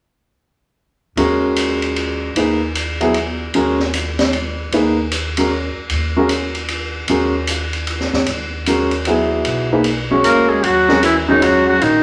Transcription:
1.16 2.31 D#2 medium
1.16 2.27 G#3 medium
1.16 2.27 C#4 medium
1.16 2.27 F#4 medium
1.16 2.27 A#4 medium
1.16 ride soft
1.56 hi-hat pedal soft
1.56 ride medium
1.82 ride soft
1.96 ride soft
2.35 3.49 D#2 medium
2.35 2.59 A#3 soft
2.35 2.59 D#4 soft
2.35 2.59 G#4 soft
2.35 2.59 B4 soft
2.35 ride soft
2.75 hi-hat pedal soft
2.75 ride soft
3.01 3.13 F#3 medium
3.01 3.13 B3 soft
3.01 3.13 E4 soft
3.01 3.14 G#4 medium
3.01 ride soft
3.14 ride soft
3.53 4.68 D#2 medium
3.53 3.77 G#3 medium
3.53 3.77 C#4 soft
3.53 3.77 F#4 soft
3.53 3.77 A#4 medium
3.53 ride soft
3.79 snare soft
3.94 hi-hat pedal soft
3.94 ride soft
4.19 snare soft
4.19 ride soft
4.33 ride soft
4.72 5.72 D#2 medium
4.72 4.95 A#3 soft
4.72 4.96 D#4 soft
4.72 4.96 G#4 soft
4.72 4.96 B4 medium
4.72 ride soft
5.12 hi-hat pedal soft
5.12 ride medium
5.37 5.50 G#3 soft
5.37 5.50 C#4 soft
5.37 5.50 F#4 soft
5.37 5.51 A#4 medium
5.37 ride medium
5.75 muted upright bass stroke soft
5.89 7.04 D#2 medium
5.89 ride soft
6.16 6.29 G#3 medium
6.16 6.29 C#4 medium
6.16 6.29 F#4 medium
6.16 6.29 A#4 medium
6.29 hi-hat pedal soft
6.29 ride medium
6.55 ride soft
6.68 ride soft
7.07 8.08 D#2 medium
7.07 7.32 G#3 medium
7.07 7.32 C#4 soft
7.07 7.32 F#4 soft
7.07 7.32 A#4 medium
7.07 ride soft
7.47 hi-hat pedal soft
7.47 ride medium
7.73 ride soft
7.87 ride soft
8.00 snare soft
8.12 8.26 E2 medium
8.12 snare soft
8.26 9.41 D#2 medium
8.26 ride soft
8.66 8.90 G#3 soft
8.66 8.90 C#4 soft
8.66 8.90 F#4 soft
8.66 8.90 A#4 medium
8.66 hi-hat pedal soft
8.66 ride medium
8.91 ride soft
9.05 9.66 F#3 soft
9.05 9.66 B3 soft
9.05 9.66 E4 soft
9.05 9.66 G#4 medium
9.05 ride soft
9.45 10.20 B1 medium
9.45 ride soft
9.72 9.84 A#3 medium
9.72 9.84 D#4 soft
9.72 9.84 G#4 soft
9.72 9.84 B4 medium
9.84 ride medium
10.11 10.61 G#3 medium
10.11 10.61 C#4 medium
10.11 10.61 F#4 medium
10.11 10.61 C#5 medium
10.24 10.60 D2 medium
10.24 10.52 A#3 medium
10.24 10.50 A#4 medium
10.24 hi-hat pedal medium
10.24 ride medium
10.49 10.65 G#3 medium
10.49 10.65 G#4 medium
10.63 11.77 D#2 medium
10.63 11.02 F#3 medium
10.63 11.03 F#4 medium
10.63 ride soft
10.89 11.01 G#3 medium
10.89 11.01 C#4 medium
10.89 11.01 F#4 medium
10.89 11.01 A#4 medium
10.89 snare soft
11.03 11.14 E3 medium
11.03 11.15 E4 medium
11.03 hi-hat pedal soft
11.03 ride medium
11.28 11.44 D#3 medium
11.28 11.79 G#3 medium
11.28 11.79 C#4 medium
11.28 11.44 D#4 medium
11.28 11.79 F#4 medium
11.28 11.79 C#5 medium
11.42 11.67 F#3 medium
11.42 11.68 F#4 medium
11.42 ride soft
11.68 11.83 F#3 medium
11.68 11.84 F#4 medium
11.81 12.03 A#1 medium
11.81 12.03 D#3 medium
11.81 12.03 D#4 medium
11.81 ride soft

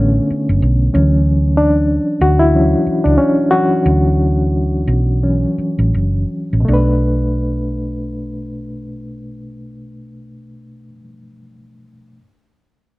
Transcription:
0.00 0.18 A1 medium
0.00 0.95 D3 medium
0.00 0.95 A3 medium
0.00 0.95 B3 medium
0.00 0.94 C#4 medium
0.30 muted fingered electric bass stroke soft
0.49 0.60 F#1 medium
0.62 0.88 B1 loud
0.93 1.98 D2 loud
0.93 1.37 E3 medium
0.93 1.38 F#3 soft
0.93 1.38 C#4 medium
1.57 2.23 D4 medium
2.21 2.74 D2 medium
2.21 2.40 F#4 loud
2.39 3.06 E4 loud
2.54 2.83 E3 medium
2.54 2.83 F#3 soft
2.54 2.83 C#4 medium
2.87 muted fingered electric bass stroke soft
3.04 3.16 C#2 medium
3.04 3.19 D4 medium
3.18 3.51 C#4 medium
3.51 5.22 E3 medium
3.51 5.22 F#3 medium
3.51 5.22 C#4 medium
3.51 5.89 F#4 medium
3.86 4.84 D2 medium
4.88 5.44 B1 medium
5.23 5.54 E3 soft
5.23 5.55 F#3 soft
5.23 5.55 C#4 medium
5.58 muted fingered electric bass stroke soft
5.79 5.91 A1 medium
5.94 6.24 F#1 medium
6.53 6.65 A1 medium
6.60 10.87 B2 medium
6.65 10.95 B1 medium
6.65 10.91 A3 medium
6.69 10.96 D4 medium
6.74 11.00 B4 medium

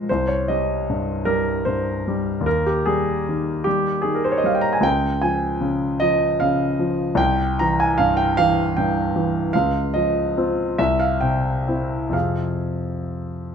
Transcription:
0.00 0.11 F3 soft
0.00 0.11 G#3 soft
0.00 0.10 A#4 medium
0.00 0.09 C5 medium
0.00 0.11 C#5 medium
0.09 2.43 C2 soft
0.09 0.28 C5 medium
0.28 0.48 C#5 medium
0.48 1.12 G3 soft
0.48 1.27 D#5 medium
0.90 1.52 G2 soft
1.25 1.89 G3 soft
1.25 1.65 A#4 medium
1.65 2.30 G2 soft
1.65 2.45 C5 medium
2.08 2.47 G3 soft
2.41 4.78 D#2 medium
2.46 2.66 A#4 medium
2.66 2.86 G4 medium
2.86 3.51 G3 soft
2.86 3.66 G#4 medium
3.29 3.91 D#3 soft
3.64 4.29 G3 soft
3.64 4.01 G4 medium
4.02 4.68 D#3 soft
4.02 4.15 G#4 medium
4.15 4.26 A#4 soft
4.24 4.34 C5 medium
4.32 4.40 C#5 medium
4.38 4.47 D#5 medium
4.44 4.84 G3 soft
4.44 4.55 F5 medium
4.55 4.64 G5 medium
4.61 4.73 A#5 medium
4.73 4.83 G#5 medium
4.81 7.13 C#2 medium
4.81 5.22 G5 medium
5.21 5.85 F3 soft
5.21 6.00 G#5 medium
5.61 6.24 C#3 soft
6.00 6.64 F3 soft
6.00 6.40 D#5 medium
6.40 7.04 C#3 soft
6.40 7.19 F5 medium
6.79 7.19 F3 soft
7.15 9.46 C2 medium
7.15 7.58 G5 medium
7.59 8.22 E3 soft
7.59 7.79 A#5 medium
7.80 7.99 G#5 medium
7.98 8.60 G2 medium
7.98 8.17 F5 medium
8.17 8.36 G5 medium
8.37 8.99 E3 medium
8.37 8.75 F5 medium
8.77 9.38 G2 soft
8.77 9.53 G5 medium
9.16 9.54 E3 soft
9.53 10.75 C#2 medium
9.53 9.94 F5 medium
9.94 10.62 F3 soft
9.94 10.78 D#5 medium
10.37 10.75 C4 soft
10.37 10.75 F4 soft
10.78 12.10 C2 medium
10.78 11.00 E5 medium
11.00 11.21 F5 medium
11.21 11.95 C3 soft
11.21 12.13 G5 medium
11.68 12.10 C4 soft
11.68 12.10 E4 soft
12.09 13.54 F2 soft
12.09 13.54 C3 soft
12.09 13.54 C4 soft
12.09 13.54 G#4 soft
12.09 13.54 F5 medium

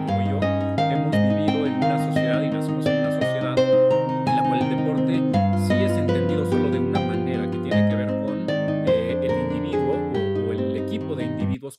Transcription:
0.07 0.77 G2 medium
0.07 0.41 F5 loud
0.25 0.59 D#4 medium
0.42 1.13 C#4 medium
0.42 0.76 D#5 medium
0.61 0.94 D#4 medium
0.78 1.12 D#3 medium
0.78 1.11 F5 loud
0.95 1.13 D#4 medium
1.12 1.81 G#2 medium
1.12 1.46 D#5 loud
1.30 1.64 D#4 medium
1.48 2.15 C4 medium
1.48 1.81 G5 loud
1.65 1.98 D#4 medium
1.81 2.50 D#3 medium
1.81 2.15 F5 medium
1.99 2.32 D#4 medium
2.16 2.85 C4 medium
2.16 2.50 D#5 loud
2.33 2.67 D#4 medium
2.52 3.22 D#3 medium
2.68 3.03 D#4 medium
2.86 3.22 C4 medium
2.86 3.20 D5 loud
3.04 3.22 D#4 medium
3.21 5.31 C3 medium
3.21 3.55 D#5 loud
3.41 3.71 D#4 medium
3.57 4.08 C4 medium
3.57 3.90 C5 loud
3.73 4.08 D#4 medium
3.90 4.60 D#3 medium
3.90 4.25 A#5 loud
4.09 4.43 D#4 medium
4.27 4.96 C4 medium
4.27 4.60 G#5 loud
4.44 4.77 D#4 medium
4.61 5.34 D#3 medium
4.61 5.31 G5 loud
4.78 5.13 D#4 medium
4.97 5.35 C4 medium
5.14 5.34 D#4 medium
5.33 7.68 G2 medium
5.33 5.70 F5 loud
5.53 5.88 F4 medium
5.70 6.50 B3 medium
5.70 6.08 D#5 loud
5.89 6.28 F4 medium
6.08 6.94 F3 medium
6.08 6.51 B4 loud
6.29 6.71 F4 medium
6.51 7.32 B3 medium
6.51 6.93 G4 loud
6.72 7.12 F4 medium
6.95 7.72 F3 medium
6.95 7.69 G5 loud
7.13 7.51 F4 medium
7.34 7.72 B3 medium
7.52 7.72 F4 medium
7.71 8.85 G#2 medium
7.71 8.44 D#5 loud
7.91 8.26 D#4 medium
8.09 8.88 C4 medium
8.28 8.67 D#4 medium
8.48 8.89 D#3 medium
8.48 8.87 D5 loud
8.68 8.89 D#4 medium
8.87 10.10 F2 medium
8.87 9.28 C5 medium
9.09 9.49 D4 medium
9.29 9.71 D3 medium
9.29 9.70 A#4 medium
9.50 9.91 D4 medium
9.72 10.15 D3 medium
9.72 10.13 G#4 medium
9.93 10.14 D4 medium
10.14 11.39 G2 medium
10.14 11.54 G4 medium
10.35 10.77 D#4 medium
10.58 11.44 C4 medium
10.78 11.19 D#4 medium
11.01 11.43 D#3 soft
11.20 11.42 D#4 medium
11.40 11.54 G2 medium

